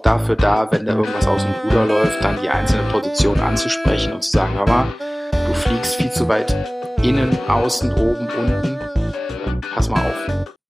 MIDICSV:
0, 0, Header, 1, 6, 480
1, 0, Start_track
1, 0, Key_signature, 1, "minor"
1, 0, Tempo, 660066
1, 39, Time_signature, 4, 2, 24, 8
1, 7679, End_track
2, 0, Start_track
2, 0, Title_t, "Overdriven electric guitar"
2, 0, Program_c, 0, 29
2, 282, Note_on_c, 0, 60, 73
2, 288, Note_on_c, 0, 67, 90
2, 290, Note_on_c, 0, 71, 81
2, 390, Note_off_c, 0, 60, 0
2, 393, Note_off_c, 0, 67, 0
2, 394, Note_off_c, 0, 71, 0
2, 754, Note_on_c, 0, 60, 88
2, 761, Note_on_c, 0, 67, 97
2, 762, Note_on_c, 0, 71, 90
2, 866, Note_off_c, 0, 60, 0
2, 869, Note_off_c, 0, 67, 0
2, 870, Note_off_c, 0, 71, 0
2, 1239, Note_on_c, 0, 60, 85
2, 1242, Note_on_c, 0, 67, 104
2, 1249, Note_on_c, 0, 71, 112
2, 1348, Note_off_c, 0, 60, 0
2, 1349, Note_off_c, 0, 67, 0
2, 1353, Note_off_c, 0, 71, 0
2, 1479, Note_on_c, 0, 60, 84
2, 1485, Note_on_c, 0, 67, 80
2, 1488, Note_on_c, 0, 71, 78
2, 1700, Note_off_c, 0, 60, 0
2, 1703, Note_off_c, 0, 67, 0
2, 1704, Note_off_c, 0, 71, 0
2, 1949, Note_on_c, 0, 60, 101
2, 1958, Note_on_c, 0, 67, 115
2, 1959, Note_on_c, 0, 71, 105
2, 2117, Note_off_c, 0, 60, 0
2, 2122, Note_off_c, 0, 67, 0
2, 2123, Note_off_c, 0, 71, 0
2, 2316, Note_on_c, 0, 60, 101
2, 2322, Note_on_c, 0, 67, 89
2, 2325, Note_on_c, 0, 71, 94
2, 2415, Note_off_c, 0, 60, 0
2, 2418, Note_off_c, 0, 67, 0
2, 2420, Note_off_c, 0, 71, 0
2, 2430, Note_on_c, 0, 60, 111
2, 2435, Note_on_c, 0, 67, 113
2, 2437, Note_on_c, 0, 71, 115
2, 2598, Note_off_c, 0, 60, 0
2, 2601, Note_off_c, 0, 67, 0
2, 2602, Note_off_c, 0, 71, 0
2, 2798, Note_on_c, 0, 60, 92
2, 2803, Note_on_c, 0, 67, 100
2, 2811, Note_on_c, 0, 71, 103
2, 2961, Note_off_c, 0, 60, 0
2, 2963, Note_off_c, 0, 67, 0
2, 2968, Note_off_c, 0, 71, 0
2, 3154, Note_on_c, 0, 60, 106
2, 3160, Note_on_c, 0, 67, 91
2, 3162, Note_on_c, 0, 71, 98
2, 3320, Note_off_c, 0, 60, 0
2, 3323, Note_off_c, 0, 67, 0
2, 3325, Note_off_c, 0, 71, 0
2, 3391, Note_on_c, 0, 60, 94
2, 3396, Note_on_c, 0, 67, 96
2, 3402, Note_on_c, 0, 71, 88
2, 3558, Note_off_c, 0, 60, 0
2, 3561, Note_off_c, 0, 67, 0
2, 3564, Note_off_c, 0, 71, 0
2, 4112, Note_on_c, 0, 62, 73
2, 4116, Note_on_c, 0, 67, 80
2, 4119, Note_on_c, 0, 71, 80
2, 4265, Note_off_c, 0, 62, 0
2, 4266, Note_off_c, 0, 67, 0
2, 4268, Note_off_c, 0, 71, 0
2, 4718, Note_on_c, 0, 73, 76
2, 4726, Note_on_c, 0, 67, 63
2, 4728, Note_on_c, 0, 62, 52
2, 4818, Note_off_c, 0, 73, 0
2, 4821, Note_off_c, 0, 67, 0
2, 4822, Note_off_c, 0, 62, 0
2, 5197, Note_on_c, 0, 71, 83
2, 5204, Note_on_c, 0, 67, 74
2, 5208, Note_on_c, 0, 62, 80
2, 5297, Note_off_c, 0, 71, 0
2, 5301, Note_off_c, 0, 67, 0
2, 5303, Note_off_c, 0, 62, 0
2, 5313, Note_on_c, 0, 61, 74
2, 5318, Note_on_c, 0, 66, 80
2, 5323, Note_on_c, 0, 70, 82
2, 5407, Note_off_c, 0, 61, 0
2, 5407, Note_on_c, 0, 62, 74
2, 5412, Note_off_c, 0, 66, 0
2, 5412, Note_on_c, 0, 67, 80
2, 5418, Note_off_c, 0, 70, 0
2, 5418, Note_on_c, 0, 71, 82
2, 5536, Note_off_c, 0, 62, 0
2, 5538, Note_off_c, 0, 67, 0
2, 5541, Note_off_c, 0, 71, 0
2, 6032, Note_on_c, 0, 62, 83
2, 6038, Note_on_c, 0, 67, 90
2, 6043, Note_on_c, 0, 71, 97
2, 6185, Note_off_c, 0, 62, 0
2, 6188, Note_off_c, 0, 67, 0
2, 6191, Note_off_c, 0, 71, 0
2, 6645, Note_on_c, 0, 73, 81
2, 6648, Note_on_c, 0, 67, 71
2, 6655, Note_on_c, 0, 62, 75
2, 6742, Note_off_c, 0, 73, 0
2, 6744, Note_off_c, 0, 67, 0
2, 6747, Note_off_c, 0, 62, 0
2, 6757, Note_on_c, 0, 62, 70
2, 6763, Note_on_c, 0, 67, 92
2, 6768, Note_on_c, 0, 71, 100
2, 6885, Note_off_c, 0, 71, 0
2, 6890, Note_off_c, 0, 67, 0
2, 6908, Note_off_c, 0, 62, 0
2, 7001, Note_on_c, 0, 62, 70
2, 7005, Note_on_c, 0, 67, 74
2, 7011, Note_on_c, 0, 71, 72
2, 7085, Note_off_c, 0, 62, 0
2, 7087, Note_off_c, 0, 67, 0
2, 7091, Note_off_c, 0, 71, 0
2, 7237, Note_on_c, 0, 61, 76
2, 7241, Note_on_c, 0, 66, 82
2, 7244, Note_on_c, 0, 70, 88
2, 7332, Note_off_c, 0, 61, 0
2, 7332, Note_on_c, 0, 62, 76
2, 7335, Note_off_c, 0, 66, 0
2, 7335, Note_on_c, 0, 67, 82
2, 7339, Note_off_c, 0, 70, 0
2, 7339, Note_on_c, 0, 71, 88
2, 7460, Note_off_c, 0, 62, 0
2, 7462, Note_off_c, 0, 67, 0
2, 7463, Note_off_c, 0, 71, 0
2, 7679, End_track
3, 0, Start_track
3, 0, Title_t, "Tenor saxophone"
3, 0, Program_c, 1, 66
3, 774, Note_on_c, 1, 60, 103
3, 1343, Note_off_c, 1, 60, 0
3, 1373, Note_on_c, 1, 64, 113
3, 1696, Note_off_c, 1, 64, 0
3, 1723, Note_on_c, 1, 60, 91
3, 2170, Note_off_c, 1, 60, 0
3, 2203, Note_on_c, 1, 62, 101
3, 2423, Note_off_c, 1, 62, 0
3, 2439, Note_on_c, 1, 64, 102
3, 3128, Note_off_c, 1, 64, 0
3, 3395, Note_on_c, 1, 64, 100
3, 3503, Note_off_c, 1, 64, 0
3, 3637, Note_on_c, 1, 62, 94
3, 3859, Note_off_c, 1, 62, 0
3, 3870, Note_on_c, 1, 62, 119
3, 4096, Note_off_c, 1, 62, 0
3, 4110, Note_on_c, 1, 59, 102
3, 4563, Note_off_c, 1, 59, 0
3, 4587, Note_on_c, 1, 59, 96
3, 4814, Note_off_c, 1, 59, 0
3, 4827, Note_on_c, 1, 59, 88
3, 5070, Note_on_c, 1, 57, 98
3, 5081, Note_off_c, 1, 59, 0
3, 5306, Note_on_c, 1, 59, 88
3, 5317, Note_off_c, 1, 57, 0
3, 5672, Note_on_c, 1, 62, 85
3, 5683, Note_off_c, 1, 59, 0
3, 6920, Note_off_c, 1, 62, 0
3, 7242, Note_on_c, 1, 64, 113
3, 7463, Note_off_c, 1, 64, 0
3, 7480, Note_on_c, 1, 62, 88
3, 7588, Note_off_c, 1, 62, 0
3, 7679, End_track
4, 0, Start_track
4, 0, Title_t, "Analog synth bass"
4, 0, Program_c, 2, 38
4, 42, Note_on_c, 2, 33, 126
4, 241, Note_off_c, 2, 33, 0
4, 283, Note_on_c, 2, 33, 88
4, 387, Note_off_c, 2, 33, 0
4, 519, Note_on_c, 2, 45, 55
4, 569, Note_off_c, 2, 45, 0
4, 646, Note_on_c, 2, 45, 100
4, 740, Note_off_c, 2, 45, 0
4, 887, Note_on_c, 2, 43, 96
4, 980, Note_off_c, 2, 43, 0
4, 996, Note_on_c, 2, 43, 92
4, 1103, Note_off_c, 2, 43, 0
4, 1237, Note_on_c, 2, 45, 104
4, 1343, Note_off_c, 2, 45, 0
4, 1481, Note_on_c, 2, 33, 50
4, 1530, Note_off_c, 2, 33, 0
4, 1604, Note_on_c, 2, 33, 101
4, 1698, Note_off_c, 2, 33, 0
4, 1845, Note_on_c, 2, 31, 85
4, 1938, Note_off_c, 2, 31, 0
4, 1958, Note_on_c, 2, 33, 114
4, 2123, Note_off_c, 2, 33, 0
4, 2325, Note_on_c, 2, 33, 115
4, 2420, Note_off_c, 2, 33, 0
4, 2438, Note_on_c, 2, 33, 97
4, 2602, Note_off_c, 2, 33, 0
4, 2803, Note_on_c, 2, 33, 103
4, 2963, Note_off_c, 2, 33, 0
4, 3156, Note_on_c, 2, 33, 103
4, 3321, Note_off_c, 2, 33, 0
4, 3395, Note_on_c, 2, 33, 96
4, 3561, Note_off_c, 2, 33, 0
4, 3874, Note_on_c, 2, 28, 115
4, 4075, Note_off_c, 2, 28, 0
4, 4241, Note_on_c, 2, 40, 46
4, 4286, Note_off_c, 2, 40, 0
4, 4353, Note_on_c, 2, 40, 47
4, 4404, Note_off_c, 2, 40, 0
4, 4479, Note_on_c, 2, 40, 101
4, 4574, Note_off_c, 2, 40, 0
4, 4721, Note_on_c, 2, 31, 95
4, 4816, Note_off_c, 2, 31, 0
4, 5075, Note_on_c, 2, 33, 96
4, 5275, Note_off_c, 2, 33, 0
4, 5311, Note_on_c, 2, 31, 50
4, 5363, Note_off_c, 2, 31, 0
4, 5441, Note_on_c, 2, 31, 95
4, 5536, Note_off_c, 2, 31, 0
4, 5680, Note_on_c, 2, 30, 91
4, 5775, Note_off_c, 2, 30, 0
4, 5794, Note_on_c, 2, 28, 125
4, 5901, Note_off_c, 2, 28, 0
4, 6165, Note_on_c, 2, 31, 97
4, 6258, Note_off_c, 2, 31, 0
4, 6403, Note_on_c, 2, 33, 48
4, 6448, Note_off_c, 2, 33, 0
4, 6512, Note_on_c, 2, 33, 98
4, 6620, Note_off_c, 2, 33, 0
4, 6758, Note_on_c, 2, 35, 48
4, 6808, Note_off_c, 2, 35, 0
4, 6883, Note_on_c, 2, 35, 76
4, 6978, Note_off_c, 2, 35, 0
4, 7122, Note_on_c, 2, 33, 93
4, 7218, Note_off_c, 2, 33, 0
4, 7235, Note_on_c, 2, 35, 87
4, 7342, Note_off_c, 2, 35, 0
4, 7474, Note_on_c, 2, 30, 95
4, 7582, Note_off_c, 2, 30, 0
4, 7679, End_track
5, 0, Start_track
5, 0, Title_t, "Muted overdriven electric guitar strokes"
5, 522, Note_on_c, 9, 29, 56
5, 595, Note_off_c, 9, 29, 0
5, 647, Note_on_c, 9, 29, 48
5, 719, Note_off_c, 9, 29, 0
5, 887, Note_on_c, 9, 29, 43
5, 960, Note_off_c, 9, 29, 0
5, 997, Note_on_c, 9, 29, 38
5, 1070, Note_off_c, 9, 29, 0
5, 1125, Note_on_c, 9, 29, 49
5, 1198, Note_off_c, 9, 29, 0
5, 1368, Note_on_c, 9, 29, 47
5, 1441, Note_off_c, 9, 29, 0
5, 1719, Note_on_c, 9, 29, 45
5, 1791, Note_off_c, 9, 29, 0
5, 1844, Note_on_c, 9, 29, 48
5, 1917, Note_off_c, 9, 29, 0
5, 4354, Note_on_c, 9, 29, 41
5, 4427, Note_off_c, 9, 29, 0
5, 4484, Note_on_c, 9, 29, 42
5, 4557, Note_off_c, 9, 29, 0
5, 4834, Note_on_c, 9, 29, 42
5, 4907, Note_off_c, 9, 29, 0
5, 4960, Note_on_c, 9, 29, 47
5, 5032, Note_off_c, 9, 29, 0
5, 5555, Note_on_c, 9, 29, 45
5, 5628, Note_off_c, 9, 29, 0
5, 5678, Note_on_c, 9, 29, 51
5, 5751, Note_off_c, 9, 29, 0
5, 6276, Note_on_c, 9, 29, 43
5, 6349, Note_off_c, 9, 29, 0
5, 6404, Note_on_c, 9, 29, 46
5, 6477, Note_off_c, 9, 29, 0
5, 6894, Note_on_c, 9, 29, 43
5, 6966, Note_off_c, 9, 29, 0
5, 7125, Note_on_c, 9, 29, 59
5, 7198, Note_off_c, 9, 29, 0
5, 7481, Note_on_c, 9, 29, 36
5, 7553, Note_off_c, 9, 29, 0
5, 7609, Note_on_c, 9, 29, 45
5, 7679, Note_off_c, 9, 29, 0
5, 7679, End_track
6, 0, Start_track
6, 0, Title_t, "Drums"
6, 44, Note_on_c, 9, 36, 120
6, 47, Note_on_c, 9, 42, 91
6, 117, Note_off_c, 9, 36, 0
6, 120, Note_off_c, 9, 42, 0
6, 177, Note_on_c, 9, 42, 42
6, 250, Note_off_c, 9, 42, 0
6, 285, Note_on_c, 9, 36, 110
6, 287, Note_on_c, 9, 42, 87
6, 358, Note_off_c, 9, 36, 0
6, 360, Note_off_c, 9, 42, 0
6, 409, Note_on_c, 9, 42, 53
6, 481, Note_off_c, 9, 42, 0
6, 530, Note_on_c, 9, 38, 105
6, 603, Note_off_c, 9, 38, 0
6, 651, Note_on_c, 9, 42, 38
6, 723, Note_off_c, 9, 42, 0
6, 764, Note_on_c, 9, 46, 84
6, 837, Note_off_c, 9, 46, 0
6, 885, Note_on_c, 9, 42, 62
6, 886, Note_on_c, 9, 36, 98
6, 958, Note_off_c, 9, 42, 0
6, 959, Note_off_c, 9, 36, 0
6, 999, Note_on_c, 9, 42, 103
6, 1072, Note_off_c, 9, 42, 0
6, 1128, Note_on_c, 9, 42, 36
6, 1133, Note_on_c, 9, 38, 34
6, 1201, Note_off_c, 9, 42, 0
6, 1206, Note_off_c, 9, 38, 0
6, 1238, Note_on_c, 9, 36, 102
6, 1240, Note_on_c, 9, 42, 84
6, 1311, Note_off_c, 9, 36, 0
6, 1313, Note_off_c, 9, 42, 0
6, 1362, Note_on_c, 9, 42, 48
6, 1434, Note_off_c, 9, 42, 0
6, 1482, Note_on_c, 9, 38, 105
6, 1555, Note_off_c, 9, 38, 0
6, 1610, Note_on_c, 9, 42, 33
6, 1683, Note_off_c, 9, 42, 0
6, 1718, Note_on_c, 9, 42, 84
6, 1790, Note_off_c, 9, 42, 0
6, 1846, Note_on_c, 9, 42, 53
6, 1918, Note_off_c, 9, 42, 0
6, 1958, Note_on_c, 9, 36, 121
6, 1958, Note_on_c, 9, 49, 84
6, 1965, Note_on_c, 9, 38, 105
6, 2031, Note_off_c, 9, 36, 0
6, 2031, Note_off_c, 9, 49, 0
6, 2037, Note_off_c, 9, 38, 0
6, 2325, Note_on_c, 9, 36, 125
6, 2330, Note_on_c, 9, 38, 113
6, 2398, Note_off_c, 9, 36, 0
6, 2403, Note_off_c, 9, 38, 0
6, 2438, Note_on_c, 9, 36, 109
6, 2442, Note_on_c, 9, 38, 105
6, 2510, Note_off_c, 9, 36, 0
6, 2515, Note_off_c, 9, 38, 0
6, 2804, Note_on_c, 9, 36, 104
6, 2809, Note_on_c, 9, 38, 111
6, 2877, Note_off_c, 9, 36, 0
6, 2882, Note_off_c, 9, 38, 0
6, 3156, Note_on_c, 9, 36, 109
6, 3161, Note_on_c, 9, 38, 113
6, 3229, Note_off_c, 9, 36, 0
6, 3234, Note_off_c, 9, 38, 0
6, 3393, Note_on_c, 9, 49, 85
6, 3395, Note_on_c, 9, 36, 101
6, 3400, Note_on_c, 9, 38, 105
6, 3466, Note_off_c, 9, 49, 0
6, 3468, Note_off_c, 9, 36, 0
6, 3473, Note_off_c, 9, 38, 0
6, 3873, Note_on_c, 9, 49, 96
6, 3875, Note_on_c, 9, 36, 112
6, 3946, Note_off_c, 9, 49, 0
6, 3948, Note_off_c, 9, 36, 0
6, 4117, Note_on_c, 9, 36, 104
6, 4117, Note_on_c, 9, 42, 93
6, 4190, Note_off_c, 9, 36, 0
6, 4190, Note_off_c, 9, 42, 0
6, 4241, Note_on_c, 9, 42, 49
6, 4313, Note_off_c, 9, 42, 0
6, 4358, Note_on_c, 9, 42, 92
6, 4364, Note_on_c, 9, 38, 101
6, 4431, Note_off_c, 9, 42, 0
6, 4437, Note_off_c, 9, 38, 0
6, 4484, Note_on_c, 9, 42, 35
6, 4557, Note_off_c, 9, 42, 0
6, 4597, Note_on_c, 9, 46, 80
6, 4670, Note_off_c, 9, 46, 0
6, 4721, Note_on_c, 9, 36, 84
6, 4721, Note_on_c, 9, 42, 59
6, 4794, Note_off_c, 9, 36, 0
6, 4794, Note_off_c, 9, 42, 0
6, 4839, Note_on_c, 9, 42, 98
6, 4912, Note_off_c, 9, 42, 0
6, 4965, Note_on_c, 9, 42, 38
6, 4970, Note_on_c, 9, 38, 33
6, 5038, Note_off_c, 9, 42, 0
6, 5043, Note_off_c, 9, 38, 0
6, 5075, Note_on_c, 9, 36, 93
6, 5081, Note_on_c, 9, 42, 76
6, 5148, Note_off_c, 9, 36, 0
6, 5153, Note_off_c, 9, 42, 0
6, 5203, Note_on_c, 9, 42, 56
6, 5276, Note_off_c, 9, 42, 0
6, 5321, Note_on_c, 9, 42, 99
6, 5325, Note_on_c, 9, 38, 106
6, 5394, Note_off_c, 9, 42, 0
6, 5398, Note_off_c, 9, 38, 0
6, 5448, Note_on_c, 9, 42, 30
6, 5521, Note_off_c, 9, 42, 0
6, 5557, Note_on_c, 9, 42, 80
6, 5630, Note_off_c, 9, 42, 0
6, 5684, Note_on_c, 9, 42, 51
6, 5756, Note_off_c, 9, 42, 0
6, 5796, Note_on_c, 9, 36, 119
6, 5798, Note_on_c, 9, 42, 85
6, 5868, Note_off_c, 9, 36, 0
6, 5871, Note_off_c, 9, 42, 0
6, 5927, Note_on_c, 9, 42, 38
6, 6000, Note_off_c, 9, 42, 0
6, 6040, Note_on_c, 9, 42, 94
6, 6113, Note_off_c, 9, 42, 0
6, 6162, Note_on_c, 9, 42, 50
6, 6165, Note_on_c, 9, 36, 91
6, 6235, Note_off_c, 9, 42, 0
6, 6238, Note_off_c, 9, 36, 0
6, 6278, Note_on_c, 9, 42, 90
6, 6284, Note_on_c, 9, 38, 103
6, 6351, Note_off_c, 9, 42, 0
6, 6356, Note_off_c, 9, 38, 0
6, 6405, Note_on_c, 9, 42, 39
6, 6477, Note_off_c, 9, 42, 0
6, 6514, Note_on_c, 9, 36, 99
6, 6514, Note_on_c, 9, 46, 71
6, 6587, Note_off_c, 9, 36, 0
6, 6587, Note_off_c, 9, 46, 0
6, 6641, Note_on_c, 9, 42, 61
6, 6714, Note_off_c, 9, 42, 0
6, 6758, Note_on_c, 9, 42, 99
6, 6831, Note_off_c, 9, 42, 0
6, 6885, Note_on_c, 9, 42, 37
6, 6958, Note_off_c, 9, 42, 0
6, 6999, Note_on_c, 9, 42, 73
6, 7072, Note_off_c, 9, 42, 0
6, 7122, Note_on_c, 9, 42, 52
6, 7124, Note_on_c, 9, 36, 89
6, 7195, Note_off_c, 9, 42, 0
6, 7197, Note_off_c, 9, 36, 0
6, 7242, Note_on_c, 9, 42, 101
6, 7246, Note_on_c, 9, 38, 113
6, 7315, Note_off_c, 9, 42, 0
6, 7319, Note_off_c, 9, 38, 0
6, 7369, Note_on_c, 9, 42, 32
6, 7442, Note_off_c, 9, 42, 0
6, 7481, Note_on_c, 9, 42, 86
6, 7554, Note_off_c, 9, 42, 0
6, 7606, Note_on_c, 9, 42, 52
6, 7679, Note_off_c, 9, 42, 0
6, 7679, End_track
0, 0, End_of_file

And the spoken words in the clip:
dafür da, wenn da irgendwas aus dem Ruder läuft, dann die einzelne Position anzusprechen und zu sagen, hör mal, du fliegst viel zu weit innen, außen, oben, unten, ähm, pass mal auf.